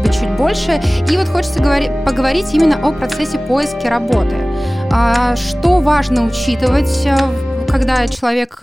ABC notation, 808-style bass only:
X:1
M:4/4
L:1/16
Q:"Swing 16ths" 1/4=59
K:Fdor
V:1 name="808-style bass" clef=bass
F,,,3 F,,2 C,, F,,,8- F,,,2 | G,,,2 G,, G,,,3 G,,,3 D,, D,,4 G,,,2 |]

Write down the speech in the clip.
быть, чуть больше, и вот хочется говори- поговорить именно о процессе поиска работы. А, что важно учитывать, э, когда человек